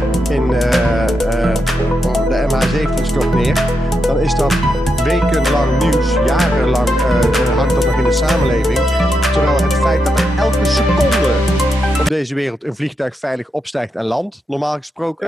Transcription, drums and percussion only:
0.14 closed hi-hat, high conga
0.26 closed hi-hat
0.61 closed hi-hat
0.73 clap, closed hi-hat, high conga
0.85 low conga
1.09 closed hi-hat
1.20 closed hi-hat
1.32 closed hi-hat
1.44 high conga
1.56 closed hi-hat
1.67 clap, closed hi-hat
2.03 closed hi-hat, high conga
2.15 closed hi-hat
2.50 closed hi-hat
2.62 clap, closed hi-hat, high conga
2.97 closed hi-hat
3.09 closed hi-hat
3.21 clap, closed hi-hat
3.33 high conga
3.45 closed hi-hat, low conga
3.56 clap, closed hi-hat
3.68 closed hi-hat
3.92 closed hi-hat, high conga
4.04 closed hi-hat
4.39 closed hi-hat
4.51 clap, closed hi-hat, high conga
4.63 low conga
4.87 closed hi-hat, low conga
4.98 closed hi-hat
5.10 closed hi-hat
5.22 high conga
5.34 closed hi-hat
5.45 clap, closed hi-hat
5.81 closed hi-hat, high conga
5.93 closed hi-hat
6.28 closed hi-hat
6.39 clap, closed hi-hat, high conga
6.75 closed hi-hat
6.87 closed hi-hat
6.99 clap, closed hi-hat
7.11 high conga
7.23 closed hi-hat, low conga
7.34 clap, closed hi-hat
7.46 closed hi-hat
7.70 closed hi-hat, high conga
7.82 closed hi-hat
8.17 closed hi-hat
8.29 clap, closed hi-hat, high conga
8.41 low conga
8.64 closed hi-hat
8.76 closed hi-hat
8.88 closed hi-hat
9.00 high conga
9.12 closed hi-hat
9.23 clap, closed hi-hat
9.59 closed hi-hat, high conga
9.71 closed hi-hat
10.06 closed hi-hat
10.18 clap, closed hi-hat, high conga
10.53 closed hi-hat
10.65 closed hi-hat
10.77 clap, closed hi-hat
10.89 high conga
11.00 closed hi-hat, low conga
11.12 clap, closed hi-hat
11.24 closed hi-hat
11.48 closed hi-hat, high conga
11.60 closed hi-hat
11.72 closed hi-hat
11.95 closed hi-hat

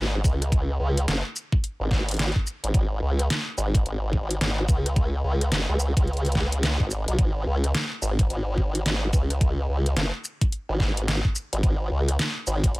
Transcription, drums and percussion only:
0.24 kick, shaker
0.42 cross-stick, closed hi-hat
0.52 kick, closed hi-hat
0.97 closed hi-hat
1.08 snare, closed hi-hat
1.36 shaker
1.52 kick
1.64 closed hi-hat
1.91 kick, snare
2.09 closed hi-hat
2.11 closed hi-hat
2.14 closed hi-hat
2.17 snare, closed hi-hat
2.19 closed hi-hat
2.23 closed hi-hat
2.28 closed hi-hat
2.32 kick, closed hi-hat
2.47 shaker
2.64 closed hi-hat
2.74 kick, closed hi-hat
3.19 cross-stick, closed hi-hat
3.30 snare, closed hi-hat
3.58 shaker
3.75 kick, closed hi-hat
3.86 closed hi-hat
4.13 kick
4.31 closed hi-hat
4.41 snare, closed hi-hat
4.69 kick, shaker
4.86 cross-stick, closed hi-hat
4.96 kick, closed hi-hat
5.41 cross-stick, closed hi-hat
5.52 snare, closed hi-hat
5.80 shaker
5.97 kick, closed hi-hat
6.08 closed hi-hat
6.13 closed hi-hat
6.17 closed hi-hat
6.25 closed hi-hat
6.32 kick, snare, closed hi-hat
6.52 closed hi-hat
6.63 snare, closed hi-hat
6.80 kick
6.91 shaker
7.08 closed hi-hat
7.19 kick, closed hi-hat
7.64 cross-stick, closed hi-hat
7.75 snare, closed hi-hat
8.02 shaker
8.19 kick, closed hi-hat
8.30 closed hi-hat
8.58 kick
8.75 closed hi-hat
8.86 snare, closed hi-hat
9.13 kick, shaker
9.30 cross-stick, closed hi-hat
9.41 kick, closed hi-hat
9.86 closed hi-hat
9.97 snare, closed hi-hat
10.25 shaker
10.41 kick, closed hi-hat
10.52 closed hi-hat
10.80 kick, snare
10.97 closed hi-hat
11.08 snare, closed hi-hat
11.25 kick
11.36 shaker
11.53 closed hi-hat
11.63 kick, closed hi-hat
12.08 cross-stick, closed hi-hat
12.19 snare, closed hi-hat
12.47 shaker
12.64 kick, closed hi-hat
12.75 closed hi-hat

